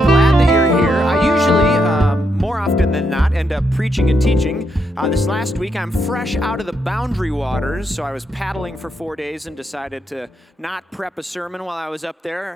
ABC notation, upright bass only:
X:1
M:3/4
L:1/8
Q:"Swing" 1/4=153
K:F
V:1 name="Upright bass" clef=bass
C,,2 D,,2 E,,2 | F,,2 A,,2 G,,2 | F,,2 E,,2 D,,2 | C,,2 C,,2 E,,2 |
F,,2 G,,2 A,,2 | F,,2 D,, z C,,2 | A,,,2 G,,,2 B,,,2 | C,,2 (3D,, C,, A,,, E,,2 |
F,,2 G,,2 E,, z | F,,2 _G,,2 =G,,2 |]